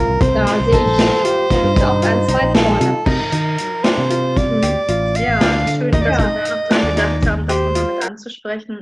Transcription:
0.00 0.11 F4 medium
0.00 0.20 A#4 medium
0.08 0.20 C2 medium
0.21 0.44 C2 medium
0.21 0.52 C4 medium
0.21 2.50 C5 loud
0.21 kick loud
0.21 closed hi-hat medium
0.47 snare soft
0.47 closed hi-hat medium
0.60 0.72 C2 medium
0.72 1.04 D#4 medium
0.72 1.26 A4 medium
0.72 kick medium
0.72 closed hi-hat medium
0.86 1.09 A#1 medium
0.99 snare loud
0.99 closed hi-hat medium
1.25 1.40 F4 medium
1.25 1.53 G4 medium
1.25 closed hi-hat medium
1.51 1.82 D#4 medium
1.51 1.78 F4 medium
1.51 kick medium
1.51 snare soft
1.51 closed hi-hat medium
1.63 2.24 G2 medium
1.76 2.28 D#4 medium
1.76 kick loud
1.76 closed hi-hat medium
2.02 2.18 F4 medium
2.02 closed hi-hat medium
2.28 2.40 C2 medium
2.28 2.59 D#4 medium
2.28 3.02 D#4 medium
2.28 closed hi-hat medium
2.41 2.76 A#1 medium
2.55 3.07 A4 medium
2.55 snare loud
2.55 closed hi-hat medium
2.80 2.92 C3 loud
2.80 2.96 F4 medium
2.80 closed hi-hat medium
3.06 3.18 C3 medium
3.06 3.22 D#4 medium
3.06 3.85 A#4 medium
3.06 kick loud
3.06 crash medium
3.32 3.56 D#3 medium
3.32 3.63 D#4 medium
3.32 closed hi-hat medium
3.58 closed hi-hat medium
3.83 4.00 D4 medium
3.83 4.39 C5 medium
3.83 snare loud
3.83 closed hi-hat medium
3.97 4.58 C3 medium
4.10 4.41 F4 medium
4.10 closed hi-hat medium
4.36 5.17 D5 medium
4.36 kick medium
4.36 closed hi-hat soft
4.62 4.74 D2 medium
4.62 4.78 G4 medium
4.62 closed hi-hat medium
4.88 5.24 A1 medium
4.88 5.20 F4 medium
4.88 closed hi-hat medium
5.15 5.76 F5 medium
5.15 closed hi-hat medium
5.28 5.39 A1 medium
5.40 5.64 D2 medium
5.40 5.72 D4 medium
5.40 snare loud
5.40 closed hi-hat medium
5.66 5.90 D3 medium
5.66 closed hi-hat medium
5.92 6.16 D#2 medium
5.92 6.08 D#4 medium
5.92 6.03 D#5 medium
5.92 kick medium
5.92 closed hi-hat medium
6.01 6.09 D5 medium
6.08 6.73 D#5 medium
6.19 6.50 D#4 medium
6.19 kick medium
6.19 closed hi-hat soft
6.45 closed hi-hat medium
6.71 6.86 D4 medium
6.71 7.22 D5 medium
6.71 snare medium
6.71 closed hi-hat medium
6.83 7.83 D#2 medium
6.97 7.28 D#4 medium
6.97 snare soft
6.97 closed hi-hat medium
7.22 kick medium
7.22 closed hi-hat soft
7.49 7.64 G4 medium
7.49 8.03 C5 medium
7.49 closed hi-hat medium
7.75 8.06 F4 medium
7.75 closed hi-hat medium
8.01 8.08 A#4 medium
8.01 closed hi-hat medium

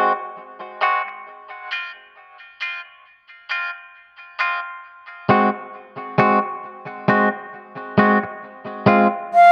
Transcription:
0.00 0.11 G#3 medium
0.00 0.12 C4 medium
0.00 0.12 F#4 medium
0.81 1.01 G#3 medium
0.81 1.01 C4 medium
0.81 1.02 F#4 medium
1.08 muted clean electric guitar stroke soft
1.71 1.90 G#3 medium
1.71 1.91 C4 medium
1.71 1.91 F4 medium
2.61 2.80 G#3 medium
2.61 2.80 C4 medium
2.61 2.81 F4 medium
3.50 3.69 G#3 medium
3.50 3.70 C4 medium
3.50 3.70 F4 medium
4.39 4.59 G#3 medium
4.39 4.59 C4 medium
4.39 4.60 F4 loud
5.29 5.49 G#3 medium
5.29 5.49 C4 medium
5.29 5.49 F#4 medium
6.18 6.38 G#3 medium
6.18 6.38 C4 medium
6.18 6.39 F#4 medium
7.08 7.28 G#3 medium
7.08 7.28 C4 medium
7.08 7.28 F#4 medium
7.98 8.17 G#3 medium
7.98 8.18 C4 medium
7.98 8.18 F#4 medium
8.24 muted clean electric guitar stroke soft
8.86 9.06 G#3 medium
8.86 9.07 C4 medium
8.86 9.07 F4 medium
9.34 9.51 F5 loud

